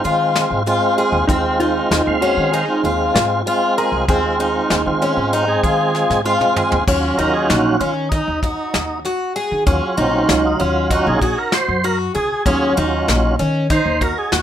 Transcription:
Already playing: tonewheel organ G#3 C4 F4, hollow-body jazz guitar G#4
0.04 upright bass D#3, twelve-string acoustic guitar F4, closed hi-hat
0.35 snare, closed hi-hat
0.51 upright bass G#2
0.66 tonewheel organ G#3 C4 F4, twelve-string acoustic guitar F4, closed hi-hat
0.98 twelve-string acoustic guitar G#4, closed hi-hat
1.12 upright bass D#2
1.28 upright bass D#2, tonewheel organ G#3 C4 F4, twelve-string acoustic guitar C4, hollow-body jazz guitar D#4, kick, closed hi-hat
1.60 twelve-string acoustic guitar D#4, hollow-body jazz guitar F4, closed hi-hat
1.91 upright bass D#2, snare, closed hi-hat
2.05 upright bass D#2, tonewheel organ G#3 C4 F5
2.21 twelve-string acoustic guitar C#4, hollow-body jazz guitar F#4, closed hi-hat
2.37 upright bass D#3
2.52 twelve-string acoustic guitar D#4, hollow-body jazz guitar G#4, closed hi-hat
2.68 tonewheel organ G#3 C4 F4
2.84 upright bass D#2, twelve-string acoustic guitar F4, closed hi-hat
3.14 upright bass G#2, hollow-body jazz guitar F4, snare, closed hi-hat
3.46 tonewheel organ G#3 C4 F4, twelve-string acoustic guitar F4, closed hi-hat
3.78 twelve-string acoustic guitar G#4, hollow-body jazz guitar A#4, closed hi-hat
3.92 upright bass C2
4.08 upright bass D#2, tonewheel organ G#3 C4 F4, twelve-string acoustic guitar C4, hollow-body jazz guitar G#4, kick, closed hi-hat
4.40 twelve-string acoustic guitar D#4, closed hi-hat
4.70 upright bass D#2, snare, closed hi-hat
4.86 upright bass D#3, tonewheel organ G#3 C4 F4
5.01 twelve-string acoustic guitar C#4, snare, closed hi-hat
5.17 upright bass G#2
5.33 twelve-string acoustic guitar D#4, closed hi-hat
5.47 tonewheel organ G#3 C4 G#4
5.63 upright bass D#3, twelve-string acoustic guitar F4, kick, closed hi-hat
5.95 snare
6.10 upright bass G#2, snare
6.25 tonewheel organ G#3 C4 F4, twelve-string acoustic guitar F4
6.41 mid tom
6.56 twelve-string acoustic guitar G#4, mid tom
6.72 upright bass D#2, floor tom
6.87 upright bass D#2, tonewheel organ F#3 C#4 F4, twelve-string acoustic guitar C#4, kick, crash
7.18 upright bass D#2, twelve-string acoustic guitar D#4, tonewheel organ A#4, closed hi-hat
7.34 tonewheel organ G#4
7.49 upright bass A#1, tonewheel organ F#4, snare, closed hi-hat
7.80 upright bass D#3, twelve-string acoustic guitar C#4, tonewheel organ F4, closed hi-hat
8.09 tonewheel organ D#4, twelve-string acoustic guitar D#4, kick, snare, closed hi-hat
8.28 upright bass D#2
8.43 twelve-string acoustic guitar F#4, kick, closed hi-hat
8.74 upright bass D#2, snare, closed hi-hat
9.05 twelve-string acoustic guitar F#4, snare, closed hi-hat
9.36 twelve-string acoustic guitar G#4, closed hi-hat
9.51 upright bass D#3
9.66 upright bass D#2, tonewheel organ F#3 C#4 F4, twelve-string acoustic guitar C#4, kick, closed hi-hat
9.97 upright bass A#1, tonewheel organ C4, twelve-string acoustic guitar D#4, closed hi-hat
10.29 upright bass C#2, tonewheel organ C#4, snare, closed hi-hat
10.46 tonewheel organ D#4
10.60 upright bass D#2, twelve-string acoustic guitar C#4, tonewheel organ F4, closed hi-hat
10.90 tonewheel organ F#3 C#4 F4 F#4, twelve-string acoustic guitar D#4, kick, closed hi-hat
11.07 upright bass A#1, tonewheel organ G#4
11.21 twelve-string acoustic guitar F#4, kick, closed hi-hat
11.38 tonewheel organ A#4
11.52 tonewheel organ C5, snare, closed hi-hat
11.68 upright bass F#2
11.83 twelve-string acoustic guitar F#4, tonewheel organ A#4, closed hi-hat
12.15 upright bass C#2, twelve-string acoustic guitar G#4, tonewheel organ G#4, closed hi-hat
12.45 upright bass D#2, tonewheel organ F#3 C#4 F4, twelve-string acoustic guitar C#4, kick, closed hi-hat
12.77 upright bass D#2, twelve-string acoustic guitar D#4, closed hi-hat
13.08 upright bass A#1, snare, closed hi-hat
13.39 upright bass D#3, twelve-string acoustic guitar C#4, closed hi-hat
13.70 twelve-string acoustic guitar D#4, tonewheel organ C5, kick, snare, closed hi-hat
13.86 upright bass D#2
14.01 twelve-string acoustic guitar F#4, tonewheel organ A#4, kick, closed hi-hat
14.18 tonewheel organ G#4
14.32 upright bass D#2, tonewheel organ F#4, snare, closed hi-hat

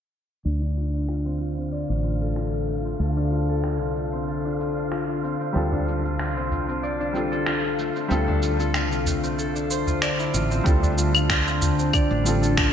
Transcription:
0.45 fretless electric bass D2, ambient pad D3, harp D4, synth texture F5, cabasa
0.58 ambient pad D4 F4
0.62 harp D4
0.77 harp F4, cabasa
0.93 harp F4, cabasa
1.09 harp F4, finger snap
1.25 harp C4
1.41 harp F4, cabasa
1.57 harp C4, cabasa
1.72 harp D5, cabasa
1.89 fretless electric bass A1, harp D4, cabasa
2.04 harp F4, cabasa
2.09 ambient pad A5
2.21 harp A4, cabasa
2.36 harp F4, finger snap
2.53 harp F4
2.68 harp A3, cabasa
2.85 harp C4, cabasa
2.99 fretless electric bass D2, harp A4, cabasa
3.17 harp D4
3.32 harp F4, cabasa
3.49 harp A4, cabasa
3.64 harp F4, finger snap, cabasa
3.80 fretless electric bass C2, harp F4, cabasa
3.96 harp A3, cabasa
4.13 harp C4, cabasa
4.28 harp A4, cabasa
4.45 harp D4, cabasa
4.60 harp F4, cabasa
4.77 harp D4, cabasa
4.92 harp F4, finger snap, cabasa
5.09 harp F4
5.23 harp C4, cabasa
5.40 harp C4, cabasa
5.53 fretless electric bass D2, felt piano G3 C4 F4 A4, harp D4, cabasa
5.72 harp D4, udu
5.87 harp F4, cabasa
6.04 harp F4, cabasa
6.19 harp F4, finger snap, cabasa
6.36 fretless electric bass C2, harp C4, cabasa
6.51 harp F4, udu, cabasa
6.68 harp C4, cabasa
6.83 harp D5, cabasa
7.00 harp D4, cabasa
7.13 felt piano G3 C4 F4, harp F4, cabasa
7.17 felt piano A4
7.32 harp A4, cabasa
7.46 harp F4, finger snap, cabasa
7.63 harp F4
7.79 harp A3, cabasa
7.96 harp C4, cabasa
8.08 fretless electric bass D2, felt piano G3 C4 F4 A4, harp A4, cabasa
8.28 harp D4, udu
8.43 harp F4, cabasa
8.60 harp A4, cabasa
8.74 harp F4, finger snap, cabasa
8.91 fretless electric bass C2, harp F4, cabasa
9.06 harp A3, udu, cabasa
9.23 harp C4, cabasa
9.39 harp A4, cabasa
9.56 harp D4, cabasa
9.70 harp C5, cabasa
9.87 harp F4, udu, cabasa
10.02 harp D5, finger snap, cabasa
10.19 harp E4, cabasa
10.34 fretless electric bass A1, harp F4, cabasa
10.51 harp C4, cabasa
10.64 fretless electric bass D2, felt piano G3 C4 F4 A4, harp D4, kick, cabasa
10.83 harp D4, udu, cabasa
10.98 harp F4, cabasa
11.15 harp F4, cabasa, claves
11.30 harp F4, finger snap, kick, cabasa
11.47 harp C4, cabasa
11.62 harp F4, udu, cabasa
11.79 harp C4, cabasa
11.93 harp D5, kick, cabasa, claves
12.11 fretless electric bass A1, harp D4
12.24 felt piano G3 C4 F4, harp F4, cabasa
12.28 felt piano A4
12.43 harp A4, cabasa
12.57 harp F4, finger snap, kick, cabasa

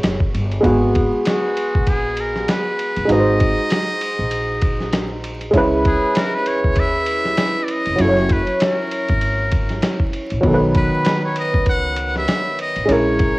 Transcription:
Already playing: upright piano G#3 B3 F#4 C#5
0.03 upright bass F#1, snare, hi-hat pedal, ride
0.20 kick
0.35 upright bass G1, ride
0.52 ride
0.61 upright bass G#1, upright piano G#3 B3, kick, ride
0.65 upright piano F#4 G#4
0.95 kick, ride
1.25 muted trumpet F#4, snare, hi-hat pedal, ride
1.57 ride
1.75 upright bass A#1, kick
1.87 muted trumpet G#4, kick, ride
2.17 muted trumpet A#4, ride
2.36 snare
2.48 muted trumpet B4, snare, hi-hat pedal, ride
2.79 ride
2.96 upright bass G1, ride
3.05 upright piano G#3 D#4, ride
3.10 upright bass G#1, upright piano F#4 B4, muted trumpet D#5
3.18 upright piano C5
3.40 kick, ride
3.70 snare, hi-hat pedal, ride
4.01 ride
4.19 upright bass A#1
4.31 ride
4.62 kick, ride
4.81 snare
4.93 snare, hi-hat pedal, ride
5.24 ride
5.41 ride
5.51 upright bass C#2, upright piano G#3 C#4, kick, ride
5.55 upright piano E4 B4
5.85 muted trumpet G#4, kick, ride
6.15 muted trumpet A#4, snare, hi-hat pedal, ride
6.35 muted trumpet B4
6.46 muted trumpet C#5, ride
6.64 upright bass D#2, kick
6.76 muted trumpet E5, kick, ride
7.06 ride
7.25 snare
7.37 snare, hi-hat pedal, ride
7.64 muted trumpet D5
7.68 muted trumpet D#5, ride
7.86 upright bass F1, ride
7.96 upright piano F#3 C#4, ride
8.00 upright bass F#1, upright piano E4 A4, muted trumpet C#5
8.08 upright piano C#5
8.17 snare
8.29 muted trumpet B4, kick, snare, ride
8.47 ride
8.60 muted trumpet A#4, snare, hi-hat pedal, ride
8.91 ride
9.08 upright bass G#1, kick, ride
9.21 ride
9.51 kick, ride
9.69 snare, ride
9.82 snare, hi-hat pedal, ride
10.00 kick
10.13 ride
10.30 upright bass A#1, ride
10.41 upright bass B1, upright piano F#3 B3, kick, ride
10.45 upright piano D#3 A4
10.54 upright piano B4
10.75 muted trumpet B4, kick, ride
11.05 snare, hi-hat pedal, ride
11.25 muted trumpet C#5
11.36 muted trumpet D#5, ride
11.54 upright bass C#2, kick
11.66 muted trumpet F#5, kick, ride
11.96 ride
12.16 muted trumpet E5, snare
12.28 snare, hi-hat pedal, ride
12.59 muted trumpet D#5, ride
12.76 upright bass A1, ride
12.86 upright bass A#1, upright piano G#3 C#4, ride
12.90 upright piano E4 A#4, muted trumpet C#5
13.20 kick, ride

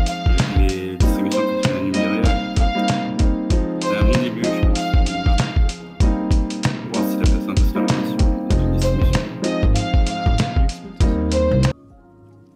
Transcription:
Already playing: upright piano F3 G#3 C4 D#4
0.06 violin section F5, closed hi-hat
0.26 kick
0.38 snare, closed hi-hat
0.56 kick
0.69 closed hi-hat
1.00 upright piano G3 A#3 C4 D#4, kick, closed hi-hat
1.32 violin section C5, closed hi-hat
1.63 snare, closed hi-hat
1.94 upright piano G3 A#3 C4 D#4, violin section D#5, closed hi-hat
2.24 violin section F5, kick, snare, closed hi-hat
2.56 violin section F5, kick, closed hi-hat
2.75 upright piano G3 A#3 C4 D#4
2.88 snare, closed hi-hat
3.17 upright piano G3 A#3 C4 D#4, kick, closed hi-hat
3.50 upright piano F3 G#3 C4 D#4, kick, closed hi-hat
3.82 violin section C5, closed hi-hat
4.01 kick
4.13 snare, closed hi-hat
4.42 upright piano F3 G#3 C4 D#4, violin section D#5, closed hi-hat
4.63 kick
4.75 violin section F5, closed hi-hat
4.94 kick
5.06 violin section F5, closed hi-hat
5.26 kick
5.38 snare, closed hi-hat
5.56 kick
5.69 closed hi-hat
6.00 upright piano G3 A#3 C4 D#4, kick, closed hi-hat
6.31 kick, closed hi-hat
6.50 closed hi-hat
6.63 snare, closed hi-hat
6.94 upright piano G3 A#3 C4 D#4, closed hi-hat
7.24 kick, closed hi-hat
7.57 kick, closed hi-hat
7.75 upright piano G3 A#3 C4 D#4
7.88 snare, closed hi-hat
8.17 upright piano G3 A#3 C4 D#4, kick, closed hi-hat
8.50 upright bass F1, upright piano F3 G#3 C4 D#4, kick, closed hi-hat
8.81 violin section C5, closed hi-hat
9.02 upright bass F1, kick
9.13 snare, closed hi-hat
9.42 upright piano F3 G#3 C4 D#4, violin section D#5, closed hi-hat
9.63 upright bass G#1, kick
9.75 violin section F5, closed hi-hat
9.94 kick
10.07 violin section F5, closed hi-hat
10.26 upright bass G#1, kick
10.38 snare, closed hi-hat
10.56 kick
10.69 closed hi-hat
11.00 upright bass D#2, upright piano G3 A#3 C4 D#4, kick, closed hi-hat
11.32 violin section C5, closed hi-hat
11.51 upright bass C2
11.63 snare, closed hi-hat

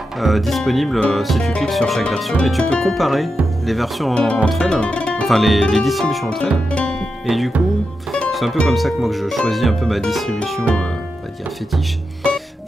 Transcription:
0.12 darbuka ka
0.25 darbuka dum, frame drum
0.46 resonator guitar played with a steel bar C#4
0.52 resonator guitar played with a steel bar C4
0.77 darbuka ka
0.90 darbuka ka
1.02 resonator guitar played with a steel bar C#4, darbuka tek, frame drum
1.29 resonator guitar played with a steel bar C4, frame drum, darbuka dum
1.40 resonator guitar played with a steel bar A#3, darbuka ka
1.55 resonator guitar played with a steel bar G#3, darbuka ka
1.68 resonator guitar played with a steel bar G3
1.82 resonator guitar played with a steel bar G#3, darbuka tek, frame drum
1.87 resonator guitar played with a steel bar G#3 A#3
1.95 resonator guitar played with a steel bar A#3
2.06 resonator guitar played with a steel bar G#3
2.16 resonator guitar played with a steel bar G#3
2.29 resonator guitar played with a steel bar A#3
2.34 darbuka dum, frame drum
2.39 resonator guitar played with a steel bar C4
2.59 resonator guitar played with a steel bar E4
2.72 resonator guitar played with a steel bar F4
2.87 darbuka ka
3.13 frame drum
3.39 frame drum, darbuka dum
3.52 darbuka ka
3.65 darbuka ka
3.91 darbuka tek, frame drum
4.17 resonator guitar played with a steel bar C#4
4.30 resonator guitar played with a steel bar C4
4.42 frame drum, darbuka dum
4.47 resonator guitar played with a steel bar E4
4.60 resonator guitar played with a steel bar F4
4.72 resonator guitar played with a steel bar E4
4.82 resonator guitar played with a steel bar F4
4.93 resonator guitar played with a steel bar E4 F4, darbuka ka
5.00 resonator guitar played with a steel bar E4
5.07 resonator guitar played with a steel bar F4
5.21 resonator guitar played with a steel bar G4, darbuka tek, frame drum
5.35 resonator guitar played with a steel bar F4
5.47 frame drum, darbuka dum
5.60 resonator guitar played with a steel bar G4, darbuka ka
5.68 resonator guitar played with a steel bar G#4
5.75 resonator guitar played with a steel bar G4
5.99 resonator guitar played with a steel bar F4, darbuka tek, frame drum
6.32 resonator guitar played with a steel bar E4
6.40 resonator guitar played with a steel bar C#4
6.51 frame drum, darbuka dum
6.65 darbuka ka
6.71 resonator guitar played with a steel bar C#4
6.77 resonator guitar played with a steel bar C4
7.04 darbuka ka
7.17 darbuka ka
7.29 darbuka tek, frame drum
7.43 darbuka ka
7.55 frame drum, darbuka dum
7.69 darbuka ka
7.82 darbuka ka
7.95 darbuka ka
8.07 darbuka tek, frame drum
8.14 resonator guitar played with a steel bar C#5
8.21 resonator guitar played with a steel bar C5, darbuka ka
8.34 darbuka tek
8.47 darbuka ka
8.59 resonator guitar played with a steel bar A#4, frame drum, darbuka dum
9.12 darbuka ka
9.25 darbuka ka
9.31 resonator guitar played with a steel bar C#5
9.37 resonator guitar played with a steel bar C5, darbuka tek, frame drum
9.63 frame drum, darbuka dum
9.78 darbuka ka
10.04 resonator guitar played with a steel bar A#4
10.15 resonator guitar played with a steel bar G#4, darbuka tek, frame drum
10.42 resonator guitar played with a steel bar G4
10.67 resonator guitar played with a steel bar F4, frame drum, darbuka dum
11.21 darbuka ka
11.34 darbuka ka
11.46 frame drum
11.72 darbuka dum, frame drum
11.85 darbuka ka
11.98 darbuka ka
12.24 resonator guitar played with a steel bar C#5, darbuka tek, frame drum

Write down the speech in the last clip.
euh, disponible si tu cliques sur chaque version, et tu peux comparer les versions en- entre elles, enfin les, distributions entre elles. Et du coup, c'est un peu comme ça que moi que je choisis un peu ma distribution, on va dire fétiche.